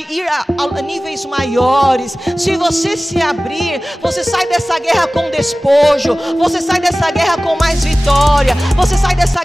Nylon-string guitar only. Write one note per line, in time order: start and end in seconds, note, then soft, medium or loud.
0.49 0.67 F4 medium
0.71 1.34 G4 medium
1.38 1.56 G#4 medium
1.60 1.78 G#4 medium
1.82 2.01 G4 medium
2.27 2.45 F4 medium
2.49 3.12 E4 medium
3.16 3.34 F4 medium
3.38 3.56 G4 medium
3.60 3.78 G#4 medium
4.04 4.23 C5 medium
4.27 4.89 A#4 medium
4.94 5.12 C5 medium
5.16 5.34 C5 medium
5.38 5.56 A#4 medium
5.82 6.01 C5 medium
6.05 6.67 E4 medium
6.71 6.90 F4 medium
6.93 7.12 G4 medium
7.15 7.34 G#4 medium
7.38 7.56 G4 medium
7.60 7.78 F4 medium
7.82 8.45 G4 medium
8.49 8.67 G#4 medium
8.71 8.89 G#4 medium
8.93 9.12 G4 medium